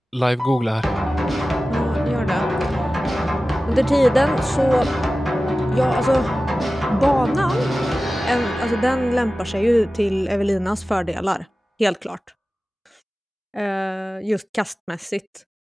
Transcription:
0.40 B5
0.83 G1 G2 G5, kick, floor tom
0.96 floor tom
1.05 G1 D3 F#5
1.17 floor tom
1.28 G1 D3, kick, snare
1.39 floor tom
1.50 D2 D3 E5, kick, floor tom
1.72 D2 B3, floor tom
1.94 D2 D3 D5, mid tom
2.06 mid tom
2.18 F#2 A3
2.28 floor tom
2.37 G1 F#4 G5, floor tom
2.50 floor tom
2.60 A1 A2, kick, floor tom
2.72 floor tom
2.82 A1 E3 A5
2.94 floor tom
3.03 A1 E3 G5, kick, snare
3.16 floor tom
3.27 F#1 G3, floor tom
3.49 E1 E3, kick, floor tom
3.71 E1 E3, mid tom
3.82 A5, mid tom
3.91 E1 G3 B5
4.04 floor tom
4.15 E1 E4, floor tom
4.26 floor tom
4.37 G1 G2 G5, kick, floor tom
4.49 floor tom
4.59 G1 D3 F#5
4.71 floor tom
4.82 G1 D3, kick, snare
4.92 floor tom
5.03 D2 D3 E5, kick, floor tom
5.25 D2 F#4, floor tom
5.41 G5
5.46 D2 F#3 F#5, mid tom
5.59 mid tom
5.71 F#2 B3
5.81 floor tom
5.91 G#1 A4 G5, floor tom
6.03 floor tom
6.14 A1 A2, kick, floor tom
6.26 B5, floor tom
6.34 A1 E3 A5
6.48 floor tom
6.57 A1 E3 E5, snare
6.81 C#2 G3, floor tom
7.03 D2 D3, kick, floor tom
7.25 D2 D3, mid tom
7.36 mid tom
7.48 D2 F#3, snare
7.59 snare
7.70 D2 E4, snare
7.82 snare
7.90 E1 E3 G3 B3 G5, kick, crash
7.94 E4

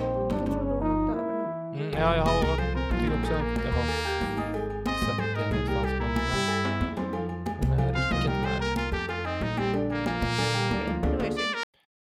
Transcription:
Already playing: A#1
0.00 C4
0.14 G3 G4, high bongo, high conga
0.30 G1 D4, high bongo, low bongo, high conga, high timbale, low timbale
0.46 C#3 C#4 D4, high conga, high timbale
0.64 C#4
0.79 F3 D#4 F4
1.12 A#3 E4 A#4
1.44 E3 E4
1.77 G#3 G#4
1.93 F1 F3 F4 F5, cowbell, high conga, low agogo
2.10 high conga, low agogo
2.26 G#3 G#4 D#5 G#5, cowbell, high conga, low timbale, low agogo
2.42 C2 A#4, cowbell, high conga
2.58 F3 F4 C5 F5, cowbell, high conga, low conga, low agogo
2.75 C4 A#4 C5 C6, high conga
2.90 A#1 F3 F4 F5, cowbell, high conga, low timbale, low agogo
3.07 G#3 C4 G#4 G#5, high conga, low agogo
3.23 D#4, cowbell, low agogo
3.39 A#3 A#4 A#5, high conga
3.56 A#3, cowbell, high conga, low timbale, low agogo
3.72 D#2 A#3 A#4 A#5, cowbell, low agogo
3.88 cowbell, high conga, low agogo
4.05 G4 G5 G6, high conga, low agogo
4.20 G#1, cowbell, high conga, low timbale
4.37 D#4 D#5 D#6, cowbell, high conga, low agogo
4.53 G#3 G#4 G#5, cowbell, high conga, low agogo
4.70 high conga, low agogo
4.86 C4 C5 D#5 C6, cowbell, high conga, low timbale, low agogo
5.02 G#2, cowbell, high conga
5.18 G#3 G#4 C5 G#5, cowbell, high conga, low conga, low agogo
5.35 D#4 A#4 D#5 D#6, high conga
5.50 C2 G#3 G#4 G#5, cowbell, high conga, low timbale, low agogo
5.67 G3 G4 A#4 G5, high conga, low agogo
5.83 G4, cowbell, high conga, low agogo
6.00 A#3 E4 A#4 A#5, high conga
6.16 cowbell, high conga, low timbale, low agogo
6.32 G2 G3 G4 G5, cowbell, high conga, low agogo
6.48 cowbell, high conga, low agogo
6.65 E4 E5 E6, high conga, high timbale, low agogo
6.80 F2, cowbell, high conga, high timbale
6.97 C4 C5 C6, cowbell, high conga, low timbale, low agogo
7.13 F3 F4 F5, cowbell, high conga, low agogo
7.29 high conga, low agogo
7.46 G#3 G#4 G#5, cowbell, high conga, low timbale, low agogo
7.61 C2, cowbell, high conga
7.78 F3 F4 F5, cowbell, high conga, low conga, low agogo
7.95 C4 C5 F5 C6, high conga
8.11 C2 F3 F4 D#5 F5, cowbell, high conga, low timbale, low agogo
8.27 G3 G4 A#4 G5, high conga, low agogo
8.43 C5, cowbell, high conga, low agogo
8.60 A#3 A#4 A#5, high conga
8.76 F4, cowbell, high conga, low timbale, low agogo
8.92 F2 A3 G4 A4 A5, cowbell, high conga, low agogo
9.09 F4, cowbell, high conga, low agogo
9.25 C4 D#4 D#5 D#6, high conga, low agogo
9.41 A#1 D#4, cowbell, high conga, low timbale
9.57 G3 C4 G4 G5, cowbell, high conga, low agogo
9.74 D3 D4 D5, cowbell, high conga, low agogo
9.90 A#3, high conga, low agogo
10.06 F3 A#3 F4 F5, cowbell, high conga, low timbale, low agogo
10.21 A#2, cowbell, high conga
10.38 D3 D4 D5, cowbell, high conga, low conga, low agogo
10.54 G3 G4 G5, high conga
10.70 D2 D3 D4 D5, cowbell, high conga, low timbale, low agogo
10.87 F3 F4 F5, high conga, low agogo
11.02 D2 D4 F4 G#4, cowbell, high conga, high timbale
11.19 D2 D4 F4 G#4, cowbell, high conga, high timbale
11.37 D5
11.54 A#4

